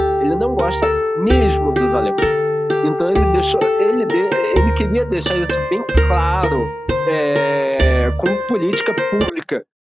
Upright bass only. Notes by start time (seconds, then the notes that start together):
Already playing: D2
1.30 D2
2.23 D3
3.16 D2
4.56 D2
5.94 D2
6.88 D3
7.81 D2
9.20 D2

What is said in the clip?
ele não gosta mesmo dos alemães. Então ele deixou, ele, de, ele queria deixar isso bem claro é, como política pública